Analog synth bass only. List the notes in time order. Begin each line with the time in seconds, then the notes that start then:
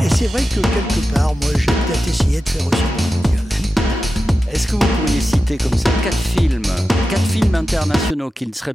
0.12 A#1
0.38 A#1
0.51 A#1
0.64 A#1
0.90 G#1
1.03 A#1
1.16 A#1
1.42 A#1
1.55 A#1
1.68 A#1
1.94 A#1
2.07 A#1
2.20 F1
2.46 F1
2.59 F2
2.72 F2
2.99 F2
3.12 F2
3.25 G#1
3.51 G#1
3.64 G#1
3.77 D#1
4.03 D#1
4.16 D#1
4.29 A#1
4.55 A#1
4.68 A#1
4.81 A#1
5.07 G#1
5.20 A#1
5.33 A#1
5.60 A#1
5.72 A#1
5.85 A#1
6.12 A#1
6.25 A#1
6.38 F#1
6.64 F#1
6.77 F#2
6.90 F#2
7.16 F#2
7.29 F#2
7.42 A#1
7.68 F#1
7.81 F#2
7.94 C#2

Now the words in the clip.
Et c'est vrai que quelque part, moi j'ai peut-être essayé de faire aussi du Woody Allen. Est-ce que vous pourriez citer comme ça quatre films, quatre films internationaux qui ne seraient